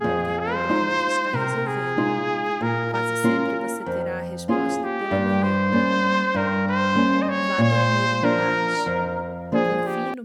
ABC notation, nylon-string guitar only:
X:1
M:4/4
L:1/8
Q:1/4=95
K:Fm
V:1 name="Nylon-string guitar"
F,,2 [A,EF]2 C,2 [A,EF]2 | B,,2 [B,DF]2 F,,2 [B,DF]2 | G,,2 [G,B,D]2 G,,2 [G,B,D]2 | B,,2 [F,B,=D]2 F,,2 [F,B,D]2 |]